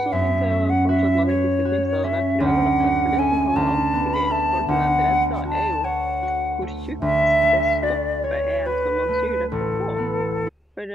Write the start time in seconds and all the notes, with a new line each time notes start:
Already playing: G#2 B3 D#4 F#4 G#4 F#5
0.12 F#2 E5
0.51 C#4
0.70 F#5
0.89 F#4 E5
1.26 C#5
1.65 F#4
2.04 C#4 E5
2.40 D2 F#5
2.80 C#4
3.19 A4 E5 G#5
3.56 D2 A5
3.94 B3
4.14 B5
4.30 A4 E5 A5
4.68 D2 F#5
5.08 A3
5.45 F#4 A5
5.84 C#5 F#5
6.23 F#4
6.62 A3
7.01 D2 E5
7.43 A3
7.82 F#4 D5
8.24 C#5
8.66 F#4 B4
9.09 A3
9.51 A1 A4
9.98 B3